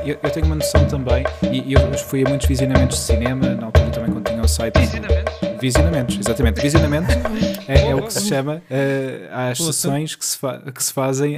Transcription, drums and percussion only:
0.25 bombo rim medium
0.25 cowbell soft
0.25 djembe slap medium
0.25 shekere soft
0.42 djembe slap soft
0.42 djembe bass medium
0.42 shekere soft
0.59 cowbell medium
0.59 djembe slap soft
0.59 high conga soft
0.75 bombo rim loud
0.75 bombo low loud
0.75 cowbell medium
0.75 djembe slap medium
0.75 high conga medium
0.75 low conga medium
0.75 shekere medium
0.93 djembe slap soft
0.93 djembe tone medium
1.09 cowbell medium
1.09 djembe bass medium
1.09 shekere soft
1.25 bombo rim medium
1.25 djembe slap medium
1.25 shekere soft
1.42 cowbell medium
1.42 djembe slap soft
1.42 high conga medium
1.42 shekere soft
1.59 bombo rim soft
1.76 bombo rim loud
1.76 bombo low loud
1.76 cowbell medium
1.76 djembe slap medium
1.76 high conga soft
1.76 djembe bass medium
1.76 low conga medium
1.76 shekere medium
1.92 cowbell medium
1.92 djembe tone medium
1.92 high conga soft
2.26 bombo rim medium
2.26 cowbell medium
2.26 djembe slap medium
2.26 shekere soft
2.43 djembe slap soft
2.43 djembe bass medium
2.43 shekere soft
2.59 cowbell medium
2.59 djembe slap soft
2.59 high conga soft
2.75 bombo rim loud
2.75 bombo low loud
2.75 cowbell medium
2.75 djembe slap medium
2.75 high conga medium
2.75 low conga medium
2.75 shekere medium
2.93 djembe slap soft
2.93 djembe tone medium
3.09 cowbell medium
3.09 djembe bass medium
3.09 shekere soft
3.26 bombo rim medium
3.26 djembe slap medium
3.26 shekere soft
3.42 cowbell medium
3.42 djembe slap soft
3.42 high conga medium
3.42 shekere soft
3.59 bombo rim soft
3.75 bombo rim loud
3.75 bombo low loud
3.75 cowbell medium
3.75 djembe slap medium
3.75 high conga soft
3.75 low conga medium
3.75 djembe bass medium
3.75 shekere medium
3.92 cowbell soft
3.92 high conga soft
3.92 djembe tone medium
4.08 high conga medium
4.26 bombo rim medium
4.26 cowbell medium
4.26 djembe slap medium
4.26 shekere soft
4.43 djembe slap soft
4.43 djembe bass loud
4.43 shekere soft
4.59 cowbell medium
4.59 djembe slap soft
4.59 high conga soft
4.75 bombo rim loud
4.75 bombo low loud
4.75 cowbell soft
4.75 djembe slap medium
4.75 high conga medium
4.75 low conga medium
4.75 shekere medium
4.94 djembe slap soft
4.94 djembe tone medium
5.09 cowbell soft
5.09 djembe bass medium
5.09 shekere soft
5.26 bombo rim medium
5.26 djembe slap medium
5.26 shekere soft
5.42 cowbell medium
5.42 djembe slap soft
5.42 high conga medium
5.42 shekere soft
5.59 bombo rim soft
5.75 bombo rim loud
5.75 bombo low loud
5.75 cowbell medium
5.75 djembe slap loud
5.75 djembe bass medium
5.75 low conga medium
5.75 shekere medium
5.92 cowbell soft
5.92 djembe tone medium
6.08 high conga medium
6.08 shekere soft
6.26 bombo rim medium
6.26 cowbell soft
6.26 djembe slap medium
6.26 shekere soft
6.43 djembe bass medium
6.59 bombo rim soft
6.59 cowbell medium
6.59 djembe slap soft
6.59 high conga soft
6.75 bombo rim medium
6.75 bombo low loud
6.75 cowbell soft
6.75 djembe slap medium
6.75 high conga medium
6.75 low conga medium
6.75 shekere medium
6.91 bombo rim soft
6.91 djembe slap soft
6.91 high conga soft
6.91 djembe tone medium
7.08 cowbell soft
7.08 djembe slap soft
7.08 high conga soft
7.08 djembe bass medium
7.08 shekere soft
7.25 bombo rim medium
7.25 djembe slap medium
7.41 cowbell soft
7.41 high conga medium
7.41 shekere soft
7.58 bombo rim soft
7.58 shekere soft
7.75 bombo low medium
7.75 cowbell medium
7.75 djembe bass medium
7.75 low conga medium
7.75 shekere medium

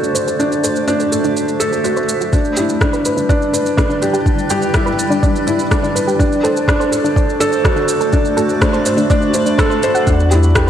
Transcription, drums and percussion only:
0.04 shaker soft
0.15 shaker medium
0.28 shaker soft
0.40 shaker soft
0.52 shaker soft
0.64 shaker medium
0.76 shaker soft
0.88 shaker soft
1.00 shaker soft
1.12 shaker medium
1.24 shaker soft
1.37 shaker soft
1.48 shaker soft
1.60 shaker medium
1.73 shaker soft
1.84 shaker soft
1.97 shaker soft
2.09 shaker medium
2.21 shaker soft
2.33 kick medium
2.33 shaker soft
2.45 shaker soft
2.57 shaker medium
2.69 shaker soft
2.81 kick medium
2.81 cross-stick medium
2.81 shaker soft
2.93 shaker soft
3.05 shaker medium
3.17 shaker soft
3.29 kick loud
3.29 shaker soft
3.42 shaker soft
3.54 shaker medium
3.66 shaker soft
3.78 kick loud
3.78 cross-stick medium
3.78 shaker soft
3.90 shaker soft
4.02 shaker medium
4.14 shaker soft
4.26 kick medium
4.26 shaker soft
4.39 shaker soft
4.50 shaker medium
4.62 shaker soft
4.74 kick medium
4.74 cross-stick medium
4.74 shaker soft
4.87 shaker soft
4.99 shaker medium
5.12 shaker soft
5.23 kick medium
5.23 shaker soft
5.36 shaker soft
5.47 shaker medium
5.59 shaker soft
5.71 kick loud
5.71 cross-stick medium
5.71 shaker soft
5.84 shaker soft
5.96 shaker medium
6.08 shaker soft
6.20 kick medium
6.20 shaker soft
6.32 shaker soft
6.44 shaker medium
6.57 shaker soft
6.68 kick loud
6.68 cross-stick medium
6.68 shaker soft
6.81 shaker soft
6.93 shaker medium
7.05 shaker soft
7.16 kick medium
7.16 shaker soft
7.29 shaker soft
7.41 shaker medium
7.52 shaker soft
7.65 kick loud
7.65 cross-stick medium
7.65 shaker soft
7.77 shaker soft
7.88 shaker medium
8.01 shaker soft
8.13 kick medium
8.13 shaker soft
8.25 shaker soft
8.37 shaker medium
8.49 shaker soft
8.62 kick loud
8.62 cross-stick loud
8.62 shaker soft
8.74 shaker soft
8.86 shaker medium
8.98 shaker soft
9.10 kick loud
9.10 shaker soft
9.22 shaker soft
9.34 shaker medium
9.46 shaker soft
9.59 kick loud
9.59 cross-stick medium
9.59 shaker soft
9.71 shaker soft
9.83 shaker medium
9.95 shaker soft
10.07 kick loud
10.07 shaker soft
10.20 shaker soft
10.31 shaker medium
10.43 shaker soft
10.55 kick loud
10.55 cross-stick loud
10.55 shaker soft

